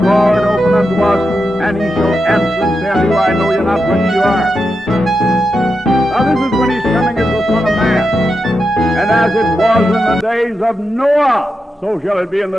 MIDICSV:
0, 0, Header, 1, 3, 480
1, 0, Start_track
1, 0, Key_signature, 4, "major"
1, 0, Tempo, 324500
1, 7, Time_signature, 3, 2, 24, 8
1, 15100, End_track
2, 0, Start_track
2, 0, Title_t, "Bandoneon"
2, 0, Program_c, 0, 23
2, 34, Note_on_c, 0, 79, 78
2, 373, Note_on_c, 0, 76, 64
2, 387, Note_off_c, 0, 79, 0
2, 425, Note_off_c, 0, 76, 0
2, 484, Note_on_c, 0, 75, 75
2, 819, Note_off_c, 0, 75, 0
2, 840, Note_on_c, 0, 71, 86
2, 1205, Note_on_c, 0, 76, 67
2, 1213, Note_off_c, 0, 71, 0
2, 2356, Note_off_c, 0, 76, 0
2, 2652, Note_on_c, 0, 75, 68
2, 3137, Note_on_c, 0, 76, 85
2, 3153, Note_off_c, 0, 75, 0
2, 3872, Note_on_c, 0, 80, 76
2, 3886, Note_off_c, 0, 76, 0
2, 4318, Note_off_c, 0, 80, 0
2, 4348, Note_on_c, 0, 78, 82
2, 4456, Note_off_c, 0, 78, 0
2, 4591, Note_on_c, 0, 76, 97
2, 5253, Note_off_c, 0, 76, 0
2, 5556, Note_on_c, 0, 76, 88
2, 6036, Note_off_c, 0, 76, 0
2, 6040, Note_on_c, 0, 78, 100
2, 6742, Note_on_c, 0, 81, 82
2, 6760, Note_off_c, 0, 78, 0
2, 7180, Note_off_c, 0, 81, 0
2, 7232, Note_on_c, 0, 76, 75
2, 7334, Note_off_c, 0, 76, 0
2, 7478, Note_on_c, 0, 80, 91
2, 8180, Note_on_c, 0, 78, 76
2, 8209, Note_off_c, 0, 80, 0
2, 8629, Note_off_c, 0, 78, 0
2, 8684, Note_on_c, 0, 79, 77
2, 9348, Note_off_c, 0, 79, 0
2, 9406, Note_on_c, 0, 84, 85
2, 9621, Note_off_c, 0, 84, 0
2, 9652, Note_on_c, 0, 83, 91
2, 9863, Note_off_c, 0, 83, 0
2, 9905, Note_on_c, 0, 81, 92
2, 10373, Note_on_c, 0, 80, 87
2, 10377, Note_off_c, 0, 81, 0
2, 10474, Note_off_c, 0, 80, 0
2, 10601, Note_on_c, 0, 76, 84
2, 11255, Note_off_c, 0, 76, 0
2, 11318, Note_on_c, 0, 75, 83
2, 11778, Note_on_c, 0, 76, 91
2, 11795, Note_off_c, 0, 75, 0
2, 12253, Note_on_c, 0, 78, 86
2, 12264, Note_off_c, 0, 76, 0
2, 12470, Note_off_c, 0, 78, 0
2, 12483, Note_on_c, 0, 81, 85
2, 12590, Note_off_c, 0, 81, 0
2, 12711, Note_on_c, 0, 80, 96
2, 14098, Note_off_c, 0, 80, 0
2, 14176, Note_on_c, 0, 76, 83
2, 14667, Note_off_c, 0, 76, 0
2, 14679, Note_on_c, 0, 78, 94
2, 15100, Note_off_c, 0, 78, 0
2, 15100, End_track
3, 0, Start_track
3, 0, Title_t, "Grand piano"
3, 0, Program_c, 1, 0
3, 0, Note_on_c, 1, 52, 48
3, 2, Note_on_c, 1, 35, 62
3, 4, Note_on_c, 1, 55, 40
3, 5, Note_on_c, 1, 47, 60
3, 21, Note_on_c, 1, 59, 41
3, 33, Note_on_c, 1, 67, 47
3, 450, Note_off_c, 1, 52, 0
3, 450, Note_on_c, 1, 51, 33
3, 455, Note_off_c, 1, 47, 0
3, 457, Note_off_c, 1, 35, 0
3, 458, Note_off_c, 1, 55, 0
3, 466, Note_off_c, 1, 59, 0
3, 471, Note_on_c, 1, 54, 33
3, 472, Note_off_c, 1, 67, 0
3, 478, Note_on_c, 1, 47, 40
3, 483, Note_on_c, 1, 35, 40
3, 489, Note_on_c, 1, 59, 32
3, 513, Note_on_c, 1, 66, 39
3, 913, Note_off_c, 1, 51, 0
3, 933, Note_off_c, 1, 54, 0
3, 936, Note_off_c, 1, 47, 0
3, 936, Note_on_c, 1, 51, 32
3, 939, Note_off_c, 1, 35, 0
3, 942, Note_off_c, 1, 59, 0
3, 954, Note_off_c, 1, 66, 0
3, 958, Note_on_c, 1, 54, 33
3, 967, Note_on_c, 1, 30, 38
3, 970, Note_on_c, 1, 42, 41
3, 972, Note_on_c, 1, 59, 32
3, 994, Note_on_c, 1, 66, 41
3, 1406, Note_off_c, 1, 51, 0
3, 1409, Note_on_c, 1, 52, 46
3, 1418, Note_off_c, 1, 54, 0
3, 1422, Note_off_c, 1, 30, 0
3, 1423, Note_off_c, 1, 42, 0
3, 1424, Note_off_c, 1, 59, 0
3, 1431, Note_off_c, 1, 52, 0
3, 1435, Note_off_c, 1, 66, 0
3, 1435, Note_on_c, 1, 55, 39
3, 1449, Note_on_c, 1, 52, 49
3, 1450, Note_on_c, 1, 40, 61
3, 1457, Note_on_c, 1, 59, 38
3, 1474, Note_on_c, 1, 67, 54
3, 1877, Note_off_c, 1, 52, 0
3, 1896, Note_off_c, 1, 55, 0
3, 1900, Note_on_c, 1, 52, 34
3, 1906, Note_off_c, 1, 40, 0
3, 1909, Note_off_c, 1, 59, 0
3, 1918, Note_off_c, 1, 67, 0
3, 1918, Note_on_c, 1, 55, 31
3, 1923, Note_on_c, 1, 35, 38
3, 1923, Note_on_c, 1, 47, 38
3, 1942, Note_on_c, 1, 59, 29
3, 1958, Note_on_c, 1, 67, 36
3, 2359, Note_off_c, 1, 52, 0
3, 2382, Note_on_c, 1, 52, 30
3, 2385, Note_off_c, 1, 55, 0
3, 2388, Note_off_c, 1, 35, 0
3, 2388, Note_off_c, 1, 47, 0
3, 2397, Note_off_c, 1, 59, 0
3, 2404, Note_off_c, 1, 52, 0
3, 2405, Note_off_c, 1, 67, 0
3, 2409, Note_on_c, 1, 55, 28
3, 2417, Note_on_c, 1, 52, 33
3, 2421, Note_on_c, 1, 40, 34
3, 2423, Note_on_c, 1, 59, 29
3, 2443, Note_on_c, 1, 67, 34
3, 2871, Note_off_c, 1, 52, 0
3, 2874, Note_off_c, 1, 40, 0
3, 2874, Note_off_c, 1, 55, 0
3, 2880, Note_off_c, 1, 59, 0
3, 2891, Note_off_c, 1, 67, 0
3, 2893, Note_on_c, 1, 52, 67
3, 2896, Note_on_c, 1, 40, 66
3, 2902, Note_on_c, 1, 59, 55
3, 2904, Note_on_c, 1, 63, 52
3, 2904, Note_on_c, 1, 68, 70
3, 3101, Note_off_c, 1, 40, 0
3, 3104, Note_off_c, 1, 52, 0
3, 3104, Note_off_c, 1, 59, 0
3, 3105, Note_off_c, 1, 63, 0
3, 3105, Note_off_c, 1, 68, 0
3, 3373, Note_on_c, 1, 35, 51
3, 3377, Note_on_c, 1, 52, 47
3, 3379, Note_on_c, 1, 59, 41
3, 3380, Note_on_c, 1, 47, 55
3, 3382, Note_on_c, 1, 68, 49
3, 3383, Note_on_c, 1, 63, 43
3, 3581, Note_off_c, 1, 35, 0
3, 3583, Note_off_c, 1, 52, 0
3, 3584, Note_off_c, 1, 47, 0
3, 3584, Note_off_c, 1, 59, 0
3, 3585, Note_off_c, 1, 63, 0
3, 3585, Note_off_c, 1, 68, 0
3, 3851, Note_on_c, 1, 52, 50
3, 3857, Note_on_c, 1, 59, 39
3, 3858, Note_on_c, 1, 63, 41
3, 3862, Note_on_c, 1, 40, 50
3, 3862, Note_on_c, 1, 68, 52
3, 4065, Note_off_c, 1, 59, 0
3, 4065, Note_off_c, 1, 63, 0
3, 4067, Note_off_c, 1, 40, 0
3, 4067, Note_off_c, 1, 68, 0
3, 4069, Note_off_c, 1, 52, 0
3, 4353, Note_on_c, 1, 52, 76
3, 4354, Note_on_c, 1, 57, 58
3, 4356, Note_on_c, 1, 40, 74
3, 4360, Note_on_c, 1, 68, 74
3, 4364, Note_on_c, 1, 61, 56
3, 4552, Note_off_c, 1, 57, 0
3, 4553, Note_off_c, 1, 40, 0
3, 4555, Note_off_c, 1, 52, 0
3, 4555, Note_off_c, 1, 68, 0
3, 4557, Note_off_c, 1, 61, 0
3, 4831, Note_on_c, 1, 52, 59
3, 4837, Note_on_c, 1, 40, 58
3, 4837, Note_on_c, 1, 61, 45
3, 4840, Note_on_c, 1, 57, 41
3, 4841, Note_on_c, 1, 68, 53
3, 5031, Note_off_c, 1, 40, 0
3, 5031, Note_off_c, 1, 52, 0
3, 5031, Note_off_c, 1, 61, 0
3, 5033, Note_off_c, 1, 57, 0
3, 5033, Note_off_c, 1, 68, 0
3, 5295, Note_on_c, 1, 52, 59
3, 5301, Note_on_c, 1, 68, 51
3, 5302, Note_on_c, 1, 61, 42
3, 5303, Note_on_c, 1, 57, 42
3, 5304, Note_on_c, 1, 40, 54
3, 5502, Note_off_c, 1, 57, 0
3, 5502, Note_off_c, 1, 61, 0
3, 5502, Note_off_c, 1, 68, 0
3, 5503, Note_off_c, 1, 40, 0
3, 5503, Note_off_c, 1, 52, 0
3, 5605, Note_on_c, 1, 39, 44
3, 5661, Note_off_c, 1, 39, 0
3, 5673, Note_on_c, 1, 40, 59
3, 5725, Note_off_c, 1, 40, 0
3, 5732, Note_on_c, 1, 41, 72
3, 5768, Note_on_c, 1, 54, 70
3, 5773, Note_on_c, 1, 57, 60
3, 5777, Note_on_c, 1, 42, 80
3, 5777, Note_on_c, 1, 61, 66
3, 5784, Note_on_c, 1, 68, 73
3, 5785, Note_off_c, 1, 41, 0
3, 5974, Note_off_c, 1, 57, 0
3, 5976, Note_off_c, 1, 42, 0
3, 5976, Note_off_c, 1, 54, 0
3, 5976, Note_off_c, 1, 61, 0
3, 5980, Note_off_c, 1, 68, 0
3, 6264, Note_on_c, 1, 54, 46
3, 6269, Note_on_c, 1, 49, 57
3, 6270, Note_on_c, 1, 57, 43
3, 6271, Note_on_c, 1, 61, 43
3, 6273, Note_on_c, 1, 37, 62
3, 6276, Note_on_c, 1, 68, 52
3, 6457, Note_off_c, 1, 54, 0
3, 6459, Note_off_c, 1, 49, 0
3, 6459, Note_off_c, 1, 57, 0
3, 6460, Note_off_c, 1, 61, 0
3, 6461, Note_off_c, 1, 37, 0
3, 6463, Note_off_c, 1, 68, 0
3, 6731, Note_on_c, 1, 54, 59
3, 6732, Note_on_c, 1, 61, 44
3, 6733, Note_on_c, 1, 57, 41
3, 6738, Note_on_c, 1, 42, 57
3, 6740, Note_on_c, 1, 68, 55
3, 6930, Note_off_c, 1, 54, 0
3, 6930, Note_off_c, 1, 57, 0
3, 6930, Note_off_c, 1, 61, 0
3, 6933, Note_off_c, 1, 42, 0
3, 6934, Note_off_c, 1, 68, 0
3, 7199, Note_on_c, 1, 35, 74
3, 7201, Note_on_c, 1, 52, 56
3, 7203, Note_on_c, 1, 47, 77
3, 7204, Note_on_c, 1, 59, 59
3, 7208, Note_on_c, 1, 56, 53
3, 7208, Note_on_c, 1, 68, 67
3, 7404, Note_off_c, 1, 35, 0
3, 7405, Note_off_c, 1, 52, 0
3, 7406, Note_off_c, 1, 47, 0
3, 7407, Note_off_c, 1, 59, 0
3, 7408, Note_off_c, 1, 56, 0
3, 7409, Note_off_c, 1, 68, 0
3, 7690, Note_on_c, 1, 47, 53
3, 7692, Note_on_c, 1, 52, 44
3, 7694, Note_on_c, 1, 35, 54
3, 7698, Note_on_c, 1, 68, 53
3, 7699, Note_on_c, 1, 56, 40
3, 7700, Note_on_c, 1, 59, 38
3, 7892, Note_off_c, 1, 52, 0
3, 7893, Note_off_c, 1, 35, 0
3, 7894, Note_off_c, 1, 47, 0
3, 7894, Note_off_c, 1, 68, 0
3, 7895, Note_off_c, 1, 56, 0
3, 7896, Note_off_c, 1, 59, 0
3, 8178, Note_on_c, 1, 51, 42
3, 8178, Note_on_c, 1, 57, 41
3, 8179, Note_on_c, 1, 47, 52
3, 8181, Note_on_c, 1, 59, 39
3, 8181, Note_on_c, 1, 66, 48
3, 8189, Note_on_c, 1, 35, 46
3, 8380, Note_off_c, 1, 47, 0
3, 8380, Note_off_c, 1, 51, 0
3, 8380, Note_off_c, 1, 57, 0
3, 8381, Note_off_c, 1, 59, 0
3, 8381, Note_off_c, 1, 66, 0
3, 8385, Note_off_c, 1, 35, 0
3, 8662, Note_on_c, 1, 48, 71
3, 8665, Note_on_c, 1, 52, 62
3, 8665, Note_on_c, 1, 55, 56
3, 8666, Note_on_c, 1, 36, 70
3, 8668, Note_on_c, 1, 67, 71
3, 8670, Note_on_c, 1, 60, 60
3, 8864, Note_off_c, 1, 48, 0
3, 8865, Note_off_c, 1, 52, 0
3, 8865, Note_off_c, 1, 55, 0
3, 8866, Note_off_c, 1, 36, 0
3, 8867, Note_off_c, 1, 67, 0
3, 8868, Note_off_c, 1, 60, 0
3, 9158, Note_on_c, 1, 55, 39
3, 9159, Note_on_c, 1, 52, 41
3, 9163, Note_on_c, 1, 43, 55
3, 9163, Note_on_c, 1, 60, 37
3, 9166, Note_on_c, 1, 31, 50
3, 9175, Note_on_c, 1, 67, 51
3, 9354, Note_off_c, 1, 55, 0
3, 9355, Note_off_c, 1, 52, 0
3, 9356, Note_off_c, 1, 43, 0
3, 9357, Note_off_c, 1, 60, 0
3, 9358, Note_off_c, 1, 31, 0
3, 9362, Note_off_c, 1, 67, 0
3, 9645, Note_on_c, 1, 52, 42
3, 9647, Note_on_c, 1, 55, 42
3, 9647, Note_on_c, 1, 60, 42
3, 9649, Note_on_c, 1, 36, 52
3, 9649, Note_on_c, 1, 48, 51
3, 9652, Note_on_c, 1, 67, 51
3, 9837, Note_off_c, 1, 52, 0
3, 9838, Note_off_c, 1, 60, 0
3, 9839, Note_off_c, 1, 48, 0
3, 9839, Note_off_c, 1, 55, 0
3, 9840, Note_off_c, 1, 36, 0
3, 9841, Note_off_c, 1, 67, 0
3, 10121, Note_on_c, 1, 57, 59
3, 10126, Note_on_c, 1, 33, 75
3, 10127, Note_on_c, 1, 52, 61
3, 10128, Note_on_c, 1, 45, 75
3, 10130, Note_on_c, 1, 61, 63
3, 10135, Note_on_c, 1, 68, 77
3, 10314, Note_off_c, 1, 57, 0
3, 10316, Note_off_c, 1, 33, 0
3, 10317, Note_off_c, 1, 52, 0
3, 10318, Note_off_c, 1, 45, 0
3, 10318, Note_off_c, 1, 61, 0
3, 10321, Note_off_c, 1, 68, 0
3, 10595, Note_on_c, 1, 40, 53
3, 10596, Note_on_c, 1, 52, 53
3, 10597, Note_on_c, 1, 57, 45
3, 10603, Note_on_c, 1, 28, 57
3, 10604, Note_on_c, 1, 61, 46
3, 10607, Note_on_c, 1, 68, 54
3, 10789, Note_off_c, 1, 40, 0
3, 10789, Note_off_c, 1, 52, 0
3, 10789, Note_off_c, 1, 57, 0
3, 10792, Note_off_c, 1, 28, 0
3, 10793, Note_off_c, 1, 61, 0
3, 10794, Note_off_c, 1, 68, 0
3, 11060, Note_on_c, 1, 52, 48
3, 11064, Note_on_c, 1, 57, 47
3, 11068, Note_on_c, 1, 45, 59
3, 11070, Note_on_c, 1, 33, 55
3, 11072, Note_on_c, 1, 61, 47
3, 11072, Note_on_c, 1, 68, 50
3, 11258, Note_off_c, 1, 52, 0
3, 11260, Note_off_c, 1, 57, 0
3, 11262, Note_off_c, 1, 45, 0
3, 11263, Note_off_c, 1, 33, 0
3, 11264, Note_off_c, 1, 61, 0
3, 11264, Note_off_c, 1, 68, 0
3, 11365, Note_on_c, 1, 32, 45
3, 11419, Note_off_c, 1, 32, 0
3, 11437, Note_on_c, 1, 33, 59
3, 11485, Note_off_c, 1, 33, 0
3, 11495, Note_on_c, 1, 34, 75
3, 11543, Note_off_c, 1, 34, 0
3, 11549, Note_on_c, 1, 47, 79
3, 11549, Note_on_c, 1, 51, 69
3, 11551, Note_on_c, 1, 66, 85
3, 11553, Note_on_c, 1, 35, 77
3, 11553, Note_on_c, 1, 59, 61
3, 11554, Note_on_c, 1, 57, 65
3, 11740, Note_off_c, 1, 47, 0
3, 11740, Note_off_c, 1, 51, 0
3, 11741, Note_off_c, 1, 66, 0
3, 11742, Note_off_c, 1, 35, 0
3, 11742, Note_off_c, 1, 57, 0
3, 11742, Note_off_c, 1, 59, 0
3, 12019, Note_on_c, 1, 30, 61
3, 12021, Note_on_c, 1, 51, 47
3, 12024, Note_on_c, 1, 57, 46
3, 12026, Note_on_c, 1, 42, 56
3, 12030, Note_on_c, 1, 59, 45
3, 12033, Note_on_c, 1, 66, 55
3, 12213, Note_off_c, 1, 30, 0
3, 12214, Note_off_c, 1, 51, 0
3, 12215, Note_off_c, 1, 57, 0
3, 12216, Note_off_c, 1, 42, 0
3, 12218, Note_off_c, 1, 59, 0
3, 12220, Note_off_c, 1, 66, 0
3, 12491, Note_on_c, 1, 51, 46
3, 12494, Note_on_c, 1, 47, 52
3, 12496, Note_on_c, 1, 57, 40
3, 12498, Note_on_c, 1, 35, 58
3, 12498, Note_on_c, 1, 59, 44
3, 12500, Note_on_c, 1, 66, 51
3, 12685, Note_off_c, 1, 51, 0
3, 12687, Note_off_c, 1, 47, 0
3, 12688, Note_off_c, 1, 57, 0
3, 12689, Note_off_c, 1, 35, 0
3, 12689, Note_off_c, 1, 59, 0
3, 12690, Note_off_c, 1, 66, 0
3, 12960, Note_on_c, 1, 52, 74
3, 12961, Note_on_c, 1, 59, 63
3, 12962, Note_on_c, 1, 68, 74
3, 12964, Note_on_c, 1, 63, 57
3, 12966, Note_on_c, 1, 40, 81
3, 13160, Note_off_c, 1, 52, 0
3, 13160, Note_off_c, 1, 59, 0
3, 13161, Note_off_c, 1, 68, 0
3, 13162, Note_off_c, 1, 63, 0
3, 13163, Note_off_c, 1, 40, 0
3, 13440, Note_on_c, 1, 52, 43
3, 13445, Note_on_c, 1, 47, 56
3, 13446, Note_on_c, 1, 59, 44
3, 13447, Note_on_c, 1, 63, 42
3, 13450, Note_on_c, 1, 35, 51
3, 13452, Note_on_c, 1, 68, 54
3, 13639, Note_off_c, 1, 52, 0
3, 13642, Note_off_c, 1, 47, 0
3, 13642, Note_off_c, 1, 59, 0
3, 13643, Note_off_c, 1, 63, 0
3, 13644, Note_off_c, 1, 35, 0
3, 13645, Note_off_c, 1, 68, 0
3, 13931, Note_on_c, 1, 52, 51
3, 13934, Note_on_c, 1, 59, 43
3, 13937, Note_on_c, 1, 40, 52
3, 13940, Note_on_c, 1, 63, 39
3, 13943, Note_on_c, 1, 68, 47
3, 14130, Note_off_c, 1, 59, 0
3, 14132, Note_off_c, 1, 40, 0
3, 14132, Note_off_c, 1, 52, 0
3, 14133, Note_off_c, 1, 63, 0
3, 14135, Note_off_c, 1, 68, 0
3, 14414, Note_on_c, 1, 42, 77
3, 14416, Note_on_c, 1, 57, 58
3, 14416, Note_on_c, 1, 61, 55
3, 14417, Note_on_c, 1, 54, 81
3, 14424, Note_on_c, 1, 69, 68
3, 14612, Note_off_c, 1, 42, 0
3, 14613, Note_off_c, 1, 57, 0
3, 14613, Note_off_c, 1, 61, 0
3, 14614, Note_off_c, 1, 54, 0
3, 14617, Note_off_c, 1, 69, 0
3, 14902, Note_on_c, 1, 37, 52
3, 14904, Note_on_c, 1, 54, 47
3, 14905, Note_on_c, 1, 61, 47
3, 14909, Note_on_c, 1, 69, 51
3, 14911, Note_on_c, 1, 57, 41
3, 14913, Note_on_c, 1, 49, 51
3, 15095, Note_off_c, 1, 37, 0
3, 15096, Note_off_c, 1, 54, 0
3, 15097, Note_off_c, 1, 61, 0
3, 15099, Note_off_c, 1, 69, 0
3, 15100, Note_off_c, 1, 49, 0
3, 15100, Note_off_c, 1, 57, 0
3, 15100, End_track
0, 0, End_of_file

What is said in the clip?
Lord, open unto us, and he shall answer and say unto you, I know you not whence you are. Now this is when he's coming as the Son of Man. And as it was in the days of Noah, so shall it be in the